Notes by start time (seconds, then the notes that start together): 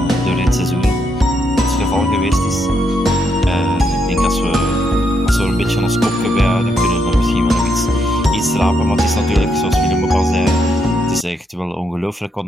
Already playing: B2 D#3 B3 C#4 B5
0.09 B1 F#4, snare, closed hi-hat
0.47 B2 D#4, kick
0.83 B1 F#4, kick, closed hi-hat
1.20 B1 C#4 A#5, kick
1.57 B1 D#4 B5, snare, closed hi-hat
1.95 E1 C#4
2.32 F#1 F#2 F#3 E4 A#4 C#6, kick, closed hi-hat
2.69 F#1 A#3
3.05 F#1 A#4 A#5, snare, closed hi-hat
3.43 F#2 C#4, kick
3.80 F#1 A#4 G#5, kick, closed hi-hat
4.17 F#1 A#3 C#6
4.54 F#1 C#4 D#6, snare, closed hi-hat
4.91 G#1 A#3
5.28 A#1 A#2 A#3 D4 F4 F6, kick, closed hi-hat
5.65 A#1 A#3
6.02 A#1 A#4 D6, snare, closed hi-hat
6.20 F4
6.39 A#2 D4, kick
6.76 A#1 A#4 C6, closed hi-hat
7.13 A#1 A#3, kick
7.50 A#1 D4 C6, snare, closed hi-hat
7.59 A#5
7.65 C6
7.88 C2 A#3
8.24 D#2 D#3 C#4 F#4 A#5, kick, closed hi-hat
8.61 D#2 A#3
8.69 F#4
8.98 D#2 F#4 G#5, snare, closed hi-hat
9.35 D#3 C#4, kick
9.72 D#2 F#4 F#5, kick, closed hi-hat
10.09 D#2 A#3 G#5
10.46 D#2 C#4 A#5, snare, closed hi-hat
10.83 A#1 A#3